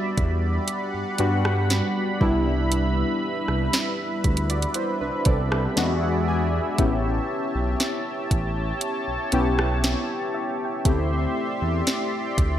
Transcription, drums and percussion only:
0.17 kick, closed hi-hat
0.68 closed hi-hat
1.18 closed hi-hat
1.45 cross-stick
1.70 snare, closed hi-hat
2.21 kick
2.72 closed hi-hat
3.48 cross-stick
3.73 snare, closed hi-hat
4.24 kick, closed hi-hat
4.37 closed hi-hat
4.50 closed hi-hat
4.62 closed hi-hat
4.74 closed hi-hat
5.25 kick, closed hi-hat
5.52 cross-stick
5.77 snare, closed hi-hat
6.78 kick, closed hi-hat
7.80 snare, closed hi-hat
8.31 kick, closed hi-hat
8.81 closed hi-hat
9.32 closed hi-hat
9.59 cross-stick
9.84 snare, closed hi-hat
10.85 kick, closed hi-hat
11.87 snare, closed hi-hat
12.38 kick, closed hi-hat

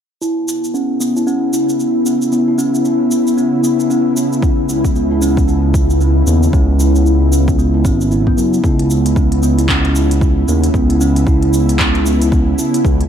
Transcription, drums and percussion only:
0.22 shaker
0.48 shaker
0.64 shaker
0.75 shaker
1.01 shaker
1.17 shaker
1.27 shaker
1.53 shaker
1.69 shaker
1.80 shaker
2.06 shaker
2.22 shaker
2.32 shaker
2.59 shaker
2.75 shaker
2.85 shaker
3.11 shaker
3.27 shaker
3.38 shaker
3.64 shaker
3.80 shaker
3.91 shaker
4.17 shaker
4.33 shaker
4.43 kick, shaker
4.69 shaker
4.85 kick, shaker
4.96 shaker
5.22 shaker
5.37 kick, shaker
5.48 shaker
5.74 kick, shaker
5.90 shaker
6.01 shaker
6.27 shaker
6.43 shaker
6.53 kick, shaker
6.80 shaker
6.96 shaker
7.06 shaker
7.33 shaker
7.48 kick, shaker
7.59 shaker
7.85 kick, shaker
8.01 shaker
8.11 shaker
8.27 kick
8.38 shaker
8.54 shaker
8.64 kick, shaker
8.79 closed hi-hat
8.90 shaker
9.06 closed hi-hat, shaker
9.16 kick, shaker
9.32 closed hi-hat
9.43 shaker
9.59 closed hi-hat, shaker
9.69 kick, clap, shaker
9.85 closed hi-hat
9.95 shaker
10.11 closed hi-hat, shaker
10.21 kick, shaker
10.48 shaker
10.64 closed hi-hat, shaker
10.74 kick, shaker
10.90 closed hi-hat
11.01 shaker
11.16 closed hi-hat, shaker
11.27 kick, shaker
11.42 closed hi-hat
11.53 shaker
11.69 closed hi-hat, shaker
11.79 kick, clap, shaker
11.95 closed hi-hat
12.06 shaker
12.22 closed hi-hat, shaker
12.32 kick, shaker
12.59 shaker
12.74 closed hi-hat, shaker
12.85 kick, shaker
13.01 closed hi-hat

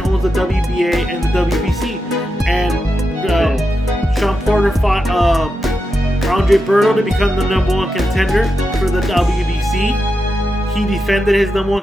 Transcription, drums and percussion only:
0.05 kick, closed hi-hat
0.35 closed hi-hat
0.50 kick
0.64 cross-stick, closed hi-hat
0.93 snare, closed hi-hat
1.23 closed hi-hat
1.52 snare, closed hi-hat
1.68 kick
1.81 cross-stick, snare, closed hi-hat
2.11 closed hi-hat
2.40 kick, closed hi-hat
2.70 closed hi-hat
2.99 cross-stick, closed hi-hat
3.29 closed hi-hat
3.44 kick
3.58 closed hi-hat
3.88 closed hi-hat
4.03 kick
4.17 cross-stick, snare, closed hi-hat
4.46 closed hi-hat
4.75 kick, closed hi-hat
5.05 closed hi-hat
5.21 kick
5.34 cross-stick, closed hi-hat
5.64 snare, closed hi-hat
5.93 closed hi-hat
6.23 snare, closed hi-hat
6.39 kick
6.52 cross-stick, snare, closed hi-hat
6.82 closed hi-hat
7.11 kick, closed hi-hat
7.40 closed hi-hat
7.56 kick
7.70 closed hi-hat
7.99 snare, closed hi-hat
8.15 kick
8.29 snare, closed hi-hat
8.44 snare
8.58 closed hi-hat
8.74 snare
8.88 closed hi-hat
9.03 snare
9.17 kick, crash

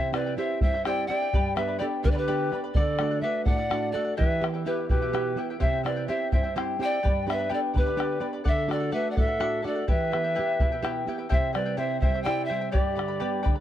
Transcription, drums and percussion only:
0.14 bombo rim
0.61 bombo low
0.74 bombo rim
0.85 bombo rim
1.10 bombo rim
1.34 bombo low
1.57 bombo rim
2.05 bombo low
2.17 bombo rim
2.52 bombo rim
2.75 bombo low
2.99 bombo rim
3.46 bombo low
3.59 bombo rim
3.71 bombo rim
3.95 bombo rim
4.20 bombo low
4.44 bombo rim
4.56 bombo rim
4.79 bombo rim
4.90 bombo low
5.15 bombo rim
5.62 bombo low
5.86 bombo rim
6.32 bombo low
6.45 bombo rim
6.58 bombo rim
6.82 bombo rim
7.05 bombo low
7.30 bombo rim
7.76 bombo low
7.88 bombo rim
8.00 bombo rim
8.24 bombo rim
8.46 bombo low
8.71 bombo rim
9.17 bombo low
9.28 bombo rim
9.41 bombo rim
9.65 bombo rim
9.88 bombo low
10.01 bombo rim
10.13 bombo rim
10.37 bombo rim
10.49 bombo rim
10.60 bombo low
10.85 bombo rim
11.32 bombo low
11.55 bombo rim
12.02 bombo low
12.15 bombo rim
12.26 bombo rim
12.52 bombo rim
12.74 bombo low
12.99 bombo rim
13.46 bombo low

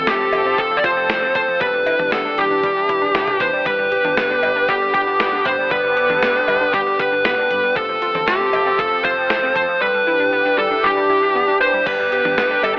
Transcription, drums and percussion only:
0.07 snare, closed hi-hat
0.33 closed hi-hat, cowbell
0.58 kick, closed hi-hat
0.84 kick, closed hi-hat
1.10 snare, closed hi-hat
1.35 kick, closed hi-hat
1.61 kick, closed hi-hat
1.86 closed hi-hat, cowbell
1.99 mid tom
2.12 snare, closed hi-hat
2.38 closed hi-hat
2.63 kick, closed hi-hat
2.89 kick, closed hi-hat
3.15 snare, closed hi-hat, mid tom
3.28 mid tom
3.40 kick, closed hi-hat
3.66 kick, closed hi-hat
3.92 closed hi-hat
4.05 mid tom
4.17 snare, closed hi-hat
4.43 closed hi-hat, cowbell
4.69 kick, closed hi-hat
4.94 kick, closed hi-hat
5.20 snare, closed hi-hat
5.45 kick, closed hi-hat
5.71 kick, closed hi-hat
5.97 closed hi-hat
6.10 mid tom
6.23 snare, closed hi-hat
6.48 closed hi-hat, cowbell
6.74 kick, closed hi-hat
7.00 kick, closed hi-hat
7.25 snare, closed hi-hat
7.51 closed hi-hat
7.76 kick, closed hi-hat
8.02 closed hi-hat
8.15 mid tom
8.28 snare, closed hi-hat
8.53 closed hi-hat, cowbell
8.79 kick, closed hi-hat
9.05 kick, closed hi-hat
9.30 snare, closed hi-hat
9.56 kick, closed hi-hat
11.87 kick, closed hi-hat, crash
12.12 closed hi-hat
12.25 mid tom
12.38 snare, closed hi-hat
12.63 closed hi-hat, cowbell

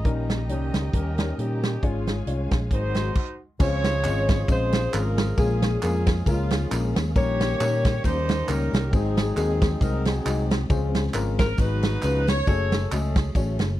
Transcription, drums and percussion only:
0.05 kick, closed hi-hat
0.30 snare, closed hi-hat
0.49 closed hi-hat
0.74 snare, closed hi-hat
0.93 kick, closed hi-hat
1.18 snare, closed hi-hat
1.39 closed hi-hat
1.63 snare, closed hi-hat
1.83 kick, closed hi-hat
2.07 snare, closed hi-hat
2.27 closed hi-hat
2.51 kick, snare, closed hi-hat
2.71 kick, closed hi-hat
2.95 snare, closed hi-hat
3.15 kick, crash
3.60 kick, crash, tambourine
3.84 snare, ride, tambourine
4.04 clap, ride, tambourine
4.29 kick, snare, ride, tambourine
4.48 kick, ride, tambourine
4.72 snare, ride, tambourine
4.94 clap, ride, tambourine
5.18 snare, ride, tambourine
5.37 kick, ride, tambourine
5.62 snare, ride, tambourine
5.82 clap, ride, tambourine
6.07 kick, snare, ride, tambourine
6.26 kick, ride, tambourine
6.51 snare, ride, tambourine
6.72 clap, ride, tambourine
6.96 snare, ride, tambourine
7.16 kick, ride, tambourine
7.41 snare, ride, tambourine
7.60 clap, ride, tambourine
7.85 kick, snare, ride, tambourine
8.04 kick, ride, tambourine
8.29 snare, ride, tambourine
8.49 clap, ride, tambourine
8.74 snare, ride, tambourine
8.93 kick, ride, tambourine
9.17 snare, ride, tambourine
9.37 clap, ride, tambourine
9.62 kick, snare, ride, tambourine
9.81 kick, ride, tambourine
10.05 snare, ride, tambourine
10.26 clap, ride, tambourine
10.51 snare, ride, tambourine
10.70 kick, ride, tambourine
10.95 snare, ride, tambourine
11.14 clap, ride, tambourine
11.39 kick, snare, ride, tambourine
11.58 kick, ride, tambourine
11.83 snare, ride, tambourine
12.02 clap, ride, tambourine
12.27 snare, ride, tambourine
12.47 kick, ride, tambourine
12.72 snare, ride, tambourine
12.92 clap, ride, tambourine
13.16 kick, snare, ride, tambourine
13.35 kick, ride, tambourine
13.59 snare, ride, tambourine

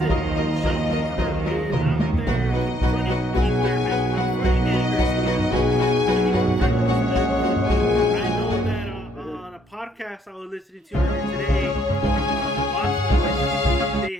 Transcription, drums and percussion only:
0.10 taiko
0.64 taiko
1.18 taiko
1.73 taiko mid
1.86 taiko mid
2.00 taiko high
2.13 taiko low
2.27 taiko
2.81 taiko
3.36 taiko
4.44 taiko
4.99 taiko
5.39 taiko low-mid
5.53 taiko
6.34 taiko low-mid
6.48 taiko low-mid
6.61 taiko
7.16 taiko
7.56 taiko low-mid
7.70 taiko
8.51 taiko low-mid
8.64 taiko low-mid
10.95 taiko
11.49 taiko
11.89 taiko low-mid
12.03 taiko
12.84 taiko low-mid
12.97 taiko low-mid
13.11 taiko
13.65 taiko
14.06 taiko low-mid

